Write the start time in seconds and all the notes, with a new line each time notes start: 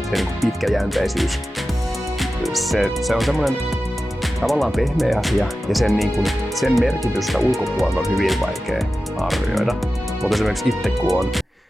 Already playing: C#3 F3 G#3 C#4 F4 G#4
0.04 G#1, closed hi-hat
0.17 F2, kick, clap, closed hi-hat
0.29 F2 C#3 G#3 C#4 F4 G#4, closed hi-hat
0.42 closed hi-hat
0.55 F2, closed hi-hat
0.67 B1 C#3 G#3 C#4 F4 A#4, kick, closed hi-hat
0.80 B1, closed hi-hat
0.93 B1 C#3 G#3 C#4 F4 G#4, clap, closed hi-hat
1.06 B1, closed hi-hat
1.18 C#2 C#3 G#3 C#4 F4 G#4, kick, clap, closed hi-hat
1.31 C#2, clap, closed hi-hat
1.44 closed hi-hat
1.56 C#2 B2 F#3 B3 D#4 B4, clap, closed hi-hat
1.69 B1 D#3 F#3 B3 F#4 B4 F#5, kick, closed hi-hat, crash
1.82 F#1, closed hi-hat
1.95 B1 B2 F#3 B3 D#4 F#4, closed hi-hat
2.07 B1, closed hi-hat
2.20 B1, kick, clap, closed hi-hat
2.33 F#1 B2 F#3 B3 D#4 F#4, closed hi-hat
2.45 A#4 A#5, closed hi-hat
2.58 F#1, closed hi-hat
2.71 B1 B2 F#3 B3 D#4 G#4 B4 B5, kick, closed hi-hat
2.83 B1, closed hi-hat
2.96 B1 B2 F#3 B3 D#4 F#4, closed hi-hat
3.09 B1, closed hi-hat
3.22 B1 B2 F#3 B3 D#4 F#4, kick, clap, closed hi-hat
3.34 B1, closed hi-hat
3.47 B4 B5, closed hi-hat
3.60 B1 B2 F#3 B3 D#4 B4, closed hi-hat
3.72 B1, kick, closed hi-hat
3.85 B1, closed hi-hat
3.98 B1 B2 F#3 B3 D#4 F#4, closed hi-hat
4.11 F#1, closed hi-hat
4.23 D#2, kick, clap, closed hi-hat
4.36 D#2 B2 F#3 B3 D#4 F#4, closed hi-hat
4.49 closed hi-hat
4.61 D#2, closed hi-hat
4.74 F#1 B2 F#3 B3 D#4 G#4, kick, closed hi-hat
4.87 F#1, closed hi-hat
5.00 B1 B2 F#3 B3 D#4 F#4, closed hi-hat
5.12 B1, closed hi-hat
5.25 B1 B2 F#3 B3 D#4 F#4, kick, clap, closed hi-hat
5.38 B1, closed hi-hat
5.51 closed hi-hat
5.63 B1 G#2 B3 D#4 G#4 C#5, closed hi-hat
5.76 G#1 G#3 G#4 A#4 G#5, kick, closed hi-hat
5.89 G#2, closed hi-hat
6.01 G#1 G#2 B3 D#4 G#4 A#4, closed hi-hat
6.14 G#1, closed hi-hat
6.27 G#1, kick, clap, closed hi-hat
6.39 G#2 B3 D#4 G#4 A#4, closed hi-hat
6.52 B4 B5, closed hi-hat
6.65 F#1 A#4 A#5, closed hi-hat
6.77 G#1 G#2 B3 D#4 G#4 B4 G#5, kick, closed hi-hat
6.90 G#1, closed hi-hat
7.03 G#1 G#2 B3 D#4 G#4 A#4, closed hi-hat
7.16 G#1, closed hi-hat
7.28 G#1 G#2 B3 D#4 G#4 A#4, kick, clap, closed hi-hat
7.41 G#1, closed hi-hat
7.54 A#4 A#5, closed hi-hat
7.67 G#1 G#2 B3 D#4 G#4 C#5, closed hi-hat
7.79 G#1, kick, closed hi-hat
7.92 G#1, closed hi-hat
8.05 G#1 G#2 B3 D#4 G#4 A#4, closed hi-hat
8.17 D#2, closed hi-hat
8.30 B1, kick, clap, closed hi-hat
8.43 B1 G#2 B3 D#4 G#4 A#4, closed hi-hat
8.56 closed hi-hat
8.68 B1, closed hi-hat
8.81 F#1 G#2 B3 D#4 G#4 B4, kick, closed hi-hat
8.94 F#1, closed hi-hat
9.06 G#1 G#2 B3 D#4 G#4 A#4, closed hi-hat
9.19 G#1, closed hi-hat
9.32 G#1 G#2 B3 D#4 G#4 A#4, kick, clap, closed hi-hat
9.44 G#1, closed hi-hat
9.57 closed hi-hat
9.70 G#1 B2 F#3 B3 D#4 B4, closed hi-hat
9.82 B1 F#3 F#4 B4 F#5, kick, closed hi-hat
9.95 F#1, closed hi-hat
10.08 B1 B2 F#3 B3 D#4 F#4, closed hi-hat
10.21 B1, closed hi-hat
10.33 B1, kick, clap, closed hi-hat
10.46 F#1 B2 F#3 B3 D#4 F#4, closed hi-hat
10.59 A#4 A#5, closed hi-hat
10.71 F#1, closed hi-hat
10.84 B1 B2 F#3 B3 D#4 G#4 B4 B5, kick, closed hi-hat
10.97 B1, closed hi-hat
11.10 B1 B2 F#3 B3 D#4 F#4, closed hi-hat
11.22 B1, closed hi-hat
11.35 B1 B2 F#3 B3 D#4 F#4, kick, clap, closed hi-hat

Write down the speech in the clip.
se niin kuin pitkäjänteisyys. Se, se on semmoinen tavallaan pehmeä asia ja sen, niin kuin, sen merkitystä ulkopuolelta on hyvin vaikea arvioida. Mm. Mutta esimerkiksi itse kun on,